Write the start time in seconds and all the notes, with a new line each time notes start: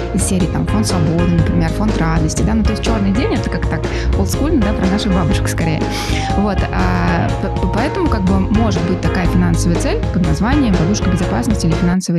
Already playing: A#1 C#4 F4 A#4 C5 F5
0.19 F2 C#4 F4 A#4 D#5, kick, closed hi-hat
0.40 F1 F3 C4 F4 G#4 C5, kick, closed hi-hat
0.68 G#1 F3 C4 F4 G#4 C5, kick, closed hi-hat
0.88 G1 F3 C4 F4 G#4 C5 F5, snare, closed hi-hat
1.05 snare
1.18 G1 F3 C4 F4 G#4 C5, kick, closed hi-hat
1.38 G#1 C4 D#4 G#4 C5, kick, closed hi-hat
1.68 C4 D#4 G#4 D#5, closed hi-hat
1.86 C4 D#4 G#4 A#4 C5 D#5, snare, closed hi-hat
2.16 D#2 C4 D#4 G#4 D#5, kick, snare, closed hi-hat
2.36 C#2 F3 C#4 F4 G#4 C#5, kick, closed hi-hat
2.65 A#1 F3 C#4 F4 G#4 C#5, kick, snare, closed hi-hat
2.85 G#1 F3 C#4 F4 G#4 C#5 F5, snare, closed hi-hat
3.14 A1 F3 C#4 F4 G#4 C#5, kick, closed hi-hat
3.35 A#1 C#4 F4 A#4 C#5, closed hi-hat
3.63 C#4 F4 A#4 D#5, kick, closed hi-hat
3.83 C#4 F4 A#4 C#5 F5, snare, closed hi-hat
4.13 F2 C#4 F4 A#4 C#5, kick, closed hi-hat
4.33 F1 F3 C4 F4 G#4 C5, kick, closed hi-hat
4.47 F2
4.61 D#2 F3 C4 F4 G#4 C5, kick, snare, closed hi-hat
4.72 C#2
4.81 F3 C4 F4 G#4 C5 F5, snare, closed hi-hat
4.97 C2, snare
5.09 G1 F3 C4 F4 G#4 C5, open hi-hat
5.29 G#1 C4 D#4 G#4 C5, kick, closed hi-hat
5.58 C4 D#4 G#4 D#5, closed hi-hat
5.63 G#5
5.78 C4 D#4 G#4 C5 D#5, snare, closed hi-hat
6.07 D#2 C4 D#4 G#4 D#5, kick, closed hi-hat
6.12 G5
6.28 C#2 F3 C#4 F4 G#4 C#5, kick, closed hi-hat
6.32 F5
6.57 A#1 F3 C#4 F4 G#4 C#5, kick, snare, closed hi-hat
6.78 G#1 F3 C#4 F4 G#4 A#4 C#5 F5, snare, closed hi-hat
6.94 snare
7.07 A1 F3 C#4 F4 G#4 D#5 F5, kick, closed hi-hat
7.28 A#1 C#4 F4 A#4 C#5 G#5, closed hi-hat
7.56 C#4 F4 A#4 C#5 A#5, kick, closed hi-hat
7.76 C#4 F4 A#4 C#5 F5, snare, closed hi-hat
8.06 F2 C#4 F4 A#4 C#5, kick, snare, closed hi-hat
8.27 F1 F3 C4 F4 G#4 C5, kick, closed hi-hat
8.54 G#1 F3 C4 F4 G#4 C5, kick, snare, closed hi-hat
8.75 G1 F3 C4 F4 G#4 C5 F5, snare, closed hi-hat
9.04 G1 D#3 C4 F4 G#4 A#4, kick, closed hi-hat
9.25 G#1 C4 D#4 G#4 C5, kick, closed hi-hat
9.54 C4 D#4 G#4 C5, closed hi-hat
9.74 D#4 G4 G#4 C5 D#5, snare, closed hi-hat
10.03 D#2 C5 G#5, kick, snare, closed hi-hat
10.23 C#2 F3 C#4 F4 G#4 C#5, kick, closed hi-hat
10.52 A#1 F3 C#4 F4 G#4 C5, kick, snare, closed hi-hat
10.72 G#1 F3 C#4 F4 G#4 C5 C#5 F5, snare, closed hi-hat
11.00 A1 F3 C#4 F4 G#4 C#5, kick, closed hi-hat
11.21 A#1 C#4 F4 A#4 C#5, closed hi-hat
11.50 C#4 F4 A#4 C#5, kick, closed hi-hat
11.70 C#4 F4 A#4 C#5 F5, snare, closed hi-hat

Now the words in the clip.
Из серии там фонд свободы, например, фонд радости, да, ну, то есть черный день это как так олдскульно, да, про наших бабушек скорее. Вот, а, поэтому как бы может быть такая финансовая цель под названием подушка безопасности или финансовый финансовый